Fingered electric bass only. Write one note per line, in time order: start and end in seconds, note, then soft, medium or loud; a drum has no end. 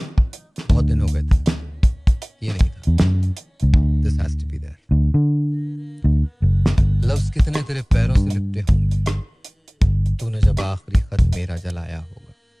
0.71 2.05 D2 loud
2.62 muted fingered electric bass stroke soft
2.87 2.97 E2 medium
3.01 3.30 F#2 medium
3.63 3.72 C#2 medium
3.75 4.70 D2 loud
4.91 5.09 D2 medium
5.14 5.99 D3 medium
6.04 6.22 D2 medium
6.42 6.71 F#1 medium
6.79 7.28 G1 loud
7.41 muted fingered electric bass stroke soft
7.93 8.11 A1 medium
8.17 8.57 G2 medium
8.70 9.18 G1 medium
9.83 10.12 G1 loud
10.44 10.55 F#1 medium
10.96 muted fingered electric bass stroke soft
11.20 11.31 E1 medium